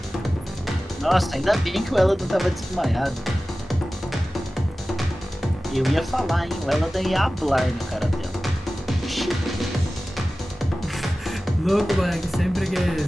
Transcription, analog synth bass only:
0.03 G1
0.14 G1
0.36 G1
0.47 G1
0.57 F1
0.79 G1
0.90 G1
1.00 G1
1.22 G1
1.33 G1
1.44 G1
1.65 G1
1.76 G1
1.87 G1
2.08 G1
2.19 F1
2.30 G1
2.52 G1
2.62 G1
2.73 G1
2.95 G1
3.06 G1
3.16 G1
3.38 G1
3.49 G1
3.59 G1
3.81 G1
3.92 G1
4.03 F1
4.24 G1
4.35 G1
4.46 G1
4.67 G1
4.78 G1
4.89 G1
5.11 G1
5.21 G1
5.32 G1
5.54 G1
5.64 G1
5.75 G1
5.97 G1
6.08 G1
6.18 G2
6.40 G1
6.51 G1
6.62 G1
6.83 G1
6.94 G1
7.05 G1
7.26 G1
7.37 G1
7.48 F1
7.70 G1
7.80 G1
7.91 G1
8.13 G1
8.24 G1
8.34 G1
8.56 G1
8.67 G1
8.77 G1
8.99 G1
9.10 G1
9.21 G1
9.42 G1
9.53 G1
9.64 G1
9.85 G1
9.96 G1
10.07 G1
10.29 G1
10.39 G1
10.50 G1
10.72 G1
10.83 G1
10.93 F1
11.15 G1
11.26 G1
11.36 G1
11.58 G1
11.69 G1
11.80 G1
12.01 G1
12.12 G1
12.23 G1
12.44 G1
12.55 F1
12.66 G1
12.88 G1
12.98 G1

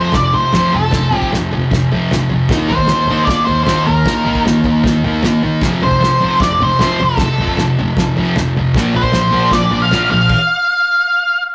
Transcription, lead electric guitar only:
Already playing: C5
0.15 D5
0.34 C5
0.55 C5
0.74 A4
1.16 G4
2.69 C5
3.25 D5
3.45 C5
3.63 C5
3.84 A#4
5.83 C5
6.41 D5
6.63 C5
6.81 C5
7.03 A4
8.97 C5
9.53 D5
9.82 F5
10.11 F5

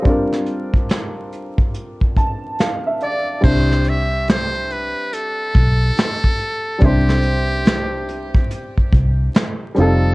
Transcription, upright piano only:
Already playing: A4 C5
0.02 G3 C4 D4
0.07 F4 A#4
2.17 A5
2.60 F5
2.86 E5
3.02 D5
3.41 G3 C4 D4
3.45 E4 G4
6.79 G3 C4 D4
6.84 E4 C5
9.75 G3 C4 D#4
9.80 F4 A4

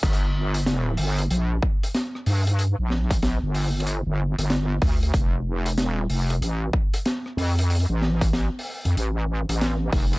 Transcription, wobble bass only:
0.03 G1
0.99 G1
1.30 A#1
2.27 G2
2.79 A#1
3.43 G1
4.06 G1
4.38 G1
4.82 D2
5.14 F1
5.80 E1
6.10 F1
6.41 A1
7.37 F2
7.89 A1
8.85 F2
8.96 A1
9.49 A1
9.93 F1

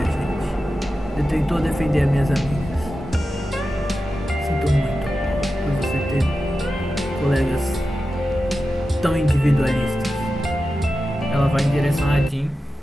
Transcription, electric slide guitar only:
0.06 A4
3.15 A#4
3.53 D5
4.30 F5
4.68 E5
5.06 D5
5.84 C5
6.22 D5
6.60 C5
7.59 A#4
9.31 A4
9.69 C5
10.45 F5
10.84 E5
11.22 D5
11.98 C5

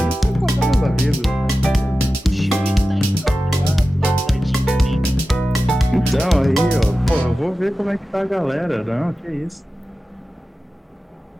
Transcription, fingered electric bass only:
0.23 B1
1.24 C2
2.26 G2
3.28 F#1
4.29 C2
5.30 B1
6.31 F#2
6.57 A1
6.83 B1
7.08 E2

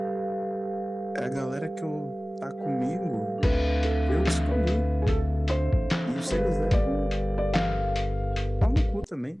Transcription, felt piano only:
3.44 B4
3.84 A4
4.09 G4
4.26 A4
4.51 B4
5.02 G#4
5.09 A4
5.50 C5
6.26 C5
6.32 B4
6.73 D5
7.38 D5
7.54 F5

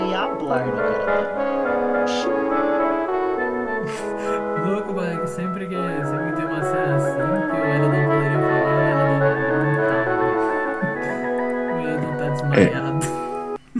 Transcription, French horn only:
0.20 C#4
0.50 B3
0.64 G#3
0.77 A3
1.07 G#3
1.35 C#4
1.65 B3
2.22 C#4
2.50 D4
2.79 E4
3.07 F#4
3.37 B3
3.67 A3
3.95 G#3
5.73 C#4
6.03 D#4
6.32 E4
6.61 F#4
6.90 E4
7.05 C#4
7.19 D#4
7.48 C#4
7.77 D#4
7.91 F#4
8.05 E4
8.34 F#4
8.63 E4
8.91 C#4
9.20 C#4
9.49 D#4
9.77 E4
10.06 F#4
10.35 E4
10.50 D#4
10.65 C#4
10.80 A3
10.95 B3
12.74 B3

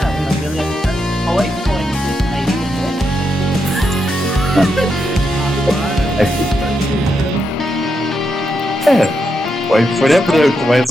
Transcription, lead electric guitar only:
Already playing: G4 G5
0.59 G4 G5
0.85 F4 F5
1.66 D#4 D#5
1.94 C#4 C#5
2.46 C4 C5
2.99 C#4 C#5
3.58 C5
3.83 G#4 G#5
4.07 F#4 F#5
4.62 F#4 F#5
4.91 F4 F5
7.60 D#4 D#5
8.12 G4 G5
9.45 F4 F5
10.30 D#4 D#5
10.56 C#4 C#5

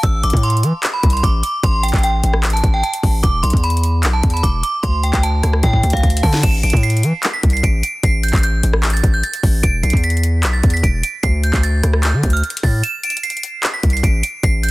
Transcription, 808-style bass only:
0.03 A1
0.23 A1
0.33 A2
0.63 E3
1.03 C2
1.23 A1
1.63 A1
1.93 A1
2.23 A1
2.64 A1
3.03 A1
3.24 E1
3.43 B1
3.53 E2
4.03 B1
4.23 E2
4.43 E1
4.83 D2
5.13 D2
5.43 D2
5.63 A2
5.84 D2
5.93 D2
6.23 D3
6.43 A1
6.63 A1
6.73 A2
7.04 E3
7.43 C2
7.63 A1
8.03 A1
8.33 A1
8.63 A1
9.04 A1
9.43 A1
9.64 E1
9.83 B1
9.93 E2
10.43 B1
10.64 E2
10.83 E1
11.23 D2
11.53 D2
11.84 D2
12.13 D3
12.24 D2
12.63 A2
13.83 C2
14.03 A1
14.43 A1

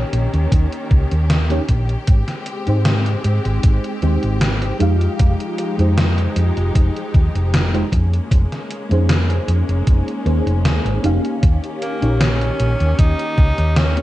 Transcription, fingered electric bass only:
0.13 A#1
0.34 D#2
0.52 D#2
0.91 C#2
1.12 D#2
1.69 A#1
2.08 G#1
2.68 G#2
3.25 G#2
3.45 G#1
3.64 G#1
4.03 D#2
4.24 G#1
4.80 F2
5.20 F1
5.79 F2
6.36 F2
6.57 F1
6.75 F1
7.14 D#2
7.35 F1
7.92 F2
8.31 F1
8.91 F2
9.48 F2
9.69 F1
9.87 F1
10.26 D#2
10.46 F1
10.65 D#2
10.85 G#1
11.04 F1
11.43 D#2
12.03 A#1
12.60 A#1
12.81 D#2
12.99 D#2
13.38 C#2
13.58 D#2

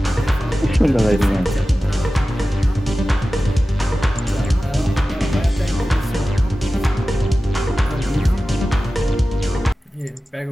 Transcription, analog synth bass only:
0.05 G1
0.52 G1
0.99 G1
1.46 F1
1.81 G1
1.93 G1
2.39 G1
2.86 G1
3.33 F1
3.69 G1
3.80 G1
4.27 G1
4.74 G1
5.21 G1
5.56 G1
5.67 G1
6.14 G1
6.61 G1
7.08 F1
7.44 G1
7.55 G1
8.02 G1
8.49 G1
8.96 F1
9.31 G1
9.43 G1

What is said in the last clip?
Ele ia falar com o Puxa, Draco. Eu sei que tinha pro Draco também, né? Tá, aí ela, ela vai até em direção a. A Lizzie. Pega